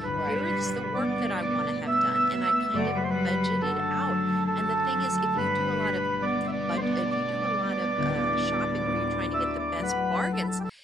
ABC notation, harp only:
X:1
M:3/4
L:1/16
Q:1/4=68
K:G
V:1 name="Harp"
z12 | z12 | z12 | z6 d e f2 a2 |]
V:2 name="Harp" clef=bass
[G,,,G,,]4 [G,A,B,]8 | [F,,,F,,]4 [F,A,D]8 | [G,,,G,,]4 [G,A,B,]8 | [D,,,D,,]4 [D,,,D,,]4 [F,A,D]4 |]